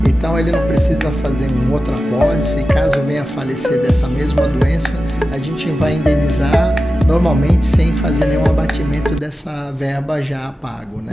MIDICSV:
0, 0, Header, 1, 5, 480
1, 0, Start_track
1, 0, Key_signature, 3, "major"
1, 0, Tempo, 480000
1, 54, Time_signature, 4, 2, 24, 8
1, 9194, End_track
2, 0, Start_track
2, 0, Title_t, "Synth pluck"
2, 0, Program_c, 0, 84
2, 535, Note_on_c, 0, 73, 77
2, 1455, Note_off_c, 0, 73, 0
2, 2213, Note_on_c, 0, 74, 79
2, 2665, Note_off_c, 0, 74, 0
2, 2697, Note_on_c, 0, 73, 74
2, 3616, Note_off_c, 0, 73, 0
2, 3647, Note_on_c, 0, 71, 75
2, 3878, Note_off_c, 0, 71, 0
2, 4376, Note_on_c, 0, 73, 85
2, 5295, Note_off_c, 0, 73, 0
2, 6059, Note_on_c, 0, 74, 84
2, 6508, Note_off_c, 0, 74, 0
2, 6527, Note_on_c, 0, 76, 88
2, 7211, Note_off_c, 0, 76, 0
2, 8215, Note_on_c, 0, 73, 83
2, 9135, Note_off_c, 0, 73, 0
2, 9194, End_track
3, 0, Start_track
3, 0, Title_t, "Ambient pad"
3, 0, Program_c, 1, 92
3, 53, Note_on_c, 1, 61, 73
3, 54, Note_on_c, 1, 57, 80
3, 54, Note_on_c, 1, 66, 87
3, 1954, Note_off_c, 1, 61, 0
3, 1955, Note_off_c, 1, 57, 0
3, 1955, Note_off_c, 1, 66, 0
3, 1974, Note_on_c, 1, 59, 76
3, 1974, Note_on_c, 1, 62, 75
3, 1974, Note_on_c, 1, 69, 91
3, 1975, Note_on_c, 1, 52, 80
3, 3875, Note_off_c, 1, 59, 0
3, 3875, Note_off_c, 1, 62, 0
3, 3875, Note_off_c, 1, 69, 0
3, 3876, Note_off_c, 1, 52, 0
3, 3894, Note_on_c, 1, 66, 93
3, 3895, Note_on_c, 1, 57, 83
3, 3895, Note_on_c, 1, 61, 73
3, 5795, Note_off_c, 1, 61, 0
3, 5795, Note_off_c, 1, 66, 0
3, 5816, Note_on_c, 1, 59, 72
3, 5816, Note_on_c, 1, 62, 93
3, 7716, Note_off_c, 1, 59, 0
3, 7716, Note_off_c, 1, 62, 0
3, 7734, Note_on_c, 1, 61, 92
3, 7735, Note_on_c, 1, 54, 86
3, 9194, Note_off_c, 1, 54, 0
3, 9194, Note_off_c, 1, 57, 0
3, 9194, Note_off_c, 1, 61, 0
3, 9194, End_track
4, 0, Start_track
4, 0, Title_t, "808-style bass"
4, 0, Program_c, 2, 38
4, 56, Note_on_c, 2, 33, 111
4, 746, Note_off_c, 2, 33, 0
4, 774, Note_on_c, 2, 33, 105
4, 1934, Note_off_c, 2, 33, 0
4, 2214, Note_on_c, 2, 32, 97
4, 2675, Note_off_c, 2, 32, 0
4, 2695, Note_on_c, 2, 28, 101
4, 2925, Note_off_c, 2, 28, 0
4, 3895, Note_on_c, 2, 33, 105
4, 4256, Note_on_c, 2, 37, 102
4, 4271, Note_off_c, 2, 33, 0
4, 4434, Note_on_c, 2, 33, 102
4, 4449, Note_off_c, 2, 37, 0
4, 4605, Note_off_c, 2, 33, 0
4, 4615, Note_on_c, 2, 33, 104
4, 5306, Note_off_c, 2, 33, 0
4, 6055, Note_on_c, 2, 35, 104
4, 6516, Note_off_c, 2, 35, 0
4, 6535, Note_on_c, 2, 35, 106
4, 6995, Note_off_c, 2, 35, 0
4, 7012, Note_on_c, 2, 35, 107
4, 7474, Note_off_c, 2, 35, 0
4, 7495, Note_on_c, 2, 35, 114
4, 7725, Note_off_c, 2, 35, 0
4, 7736, Note_on_c, 2, 33, 113
4, 8426, Note_off_c, 2, 33, 0
4, 8455, Note_on_c, 2, 33, 105
4, 9194, Note_off_c, 2, 33, 0
4, 9194, End_track
5, 0, Start_track
5, 0, Title_t, "Drums"
5, 55, Note_on_c, 9, 36, 108
5, 56, Note_on_c, 9, 42, 68
5, 155, Note_off_c, 9, 36, 0
5, 156, Note_off_c, 9, 42, 0
5, 536, Note_on_c, 9, 42, 68
5, 636, Note_off_c, 9, 42, 0
5, 775, Note_on_c, 9, 36, 92
5, 775, Note_on_c, 9, 42, 70
5, 875, Note_off_c, 9, 36, 0
5, 875, Note_off_c, 9, 42, 0
5, 1013, Note_on_c, 9, 26, 112
5, 1016, Note_on_c, 9, 42, 72
5, 1113, Note_off_c, 9, 26, 0
5, 1116, Note_off_c, 9, 42, 0
5, 1254, Note_on_c, 9, 42, 82
5, 1354, Note_off_c, 9, 42, 0
5, 1493, Note_on_c, 9, 42, 75
5, 1593, Note_off_c, 9, 42, 0
5, 1973, Note_on_c, 9, 42, 68
5, 2073, Note_off_c, 9, 42, 0
5, 2455, Note_on_c, 9, 42, 71
5, 2555, Note_off_c, 9, 42, 0
5, 2694, Note_on_c, 9, 36, 86
5, 2694, Note_on_c, 9, 42, 71
5, 2794, Note_off_c, 9, 36, 0
5, 2794, Note_off_c, 9, 42, 0
5, 2934, Note_on_c, 9, 26, 115
5, 2936, Note_on_c, 9, 42, 75
5, 3034, Note_off_c, 9, 26, 0
5, 3036, Note_off_c, 9, 42, 0
5, 3174, Note_on_c, 9, 42, 49
5, 3274, Note_off_c, 9, 42, 0
5, 3293, Note_on_c, 9, 42, 82
5, 3393, Note_off_c, 9, 42, 0
5, 3415, Note_on_c, 9, 42, 76
5, 3515, Note_off_c, 9, 42, 0
5, 3894, Note_on_c, 9, 36, 115
5, 3894, Note_on_c, 9, 42, 67
5, 3894, Note_on_c, 9, 49, 96
5, 3994, Note_off_c, 9, 36, 0
5, 3994, Note_off_c, 9, 42, 0
5, 3994, Note_off_c, 9, 49, 0
5, 4377, Note_on_c, 9, 42, 71
5, 4477, Note_off_c, 9, 42, 0
5, 4615, Note_on_c, 9, 36, 92
5, 4616, Note_on_c, 9, 37, 89
5, 4616, Note_on_c, 9, 42, 76
5, 4715, Note_off_c, 9, 36, 0
5, 4716, Note_off_c, 9, 37, 0
5, 4716, Note_off_c, 9, 42, 0
5, 4854, Note_on_c, 9, 26, 114
5, 4856, Note_on_c, 9, 42, 76
5, 4954, Note_off_c, 9, 26, 0
5, 4956, Note_off_c, 9, 42, 0
5, 5097, Note_on_c, 9, 42, 84
5, 5197, Note_off_c, 9, 42, 0
5, 5215, Note_on_c, 9, 37, 101
5, 5315, Note_off_c, 9, 37, 0
5, 5337, Note_on_c, 9, 42, 77
5, 5437, Note_off_c, 9, 42, 0
5, 5815, Note_on_c, 9, 42, 71
5, 5915, Note_off_c, 9, 42, 0
5, 6297, Note_on_c, 9, 42, 73
5, 6397, Note_off_c, 9, 42, 0
5, 6535, Note_on_c, 9, 36, 91
5, 6536, Note_on_c, 9, 37, 96
5, 6537, Note_on_c, 9, 42, 77
5, 6635, Note_off_c, 9, 36, 0
5, 6636, Note_off_c, 9, 37, 0
5, 6637, Note_off_c, 9, 42, 0
5, 6774, Note_on_c, 9, 26, 117
5, 6776, Note_on_c, 9, 42, 73
5, 6874, Note_off_c, 9, 26, 0
5, 6876, Note_off_c, 9, 42, 0
5, 7013, Note_on_c, 9, 36, 99
5, 7017, Note_on_c, 9, 42, 84
5, 7113, Note_off_c, 9, 36, 0
5, 7117, Note_off_c, 9, 42, 0
5, 7257, Note_on_c, 9, 42, 77
5, 7357, Note_off_c, 9, 42, 0
5, 7496, Note_on_c, 9, 36, 97
5, 7596, Note_off_c, 9, 36, 0
5, 7735, Note_on_c, 9, 36, 120
5, 7735, Note_on_c, 9, 42, 70
5, 7835, Note_off_c, 9, 36, 0
5, 7835, Note_off_c, 9, 42, 0
5, 8217, Note_on_c, 9, 42, 72
5, 8317, Note_off_c, 9, 42, 0
5, 8455, Note_on_c, 9, 36, 92
5, 8455, Note_on_c, 9, 37, 90
5, 8456, Note_on_c, 9, 42, 78
5, 8555, Note_off_c, 9, 36, 0
5, 8555, Note_off_c, 9, 37, 0
5, 8556, Note_off_c, 9, 42, 0
5, 8694, Note_on_c, 9, 26, 116
5, 8696, Note_on_c, 9, 42, 76
5, 8794, Note_off_c, 9, 26, 0
5, 8796, Note_off_c, 9, 42, 0
5, 8936, Note_on_c, 9, 42, 86
5, 9036, Note_off_c, 9, 42, 0
5, 9055, Note_on_c, 9, 37, 100
5, 9155, Note_off_c, 9, 37, 0
5, 9194, End_track
0, 0, End_of_file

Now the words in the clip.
Então ele não precisa fazer um outra apólice e caso venha a falecer dessa mesma doença, a gente vai indenizar normalmente sem fazer nenhum abatimento dessa verba já pago, né?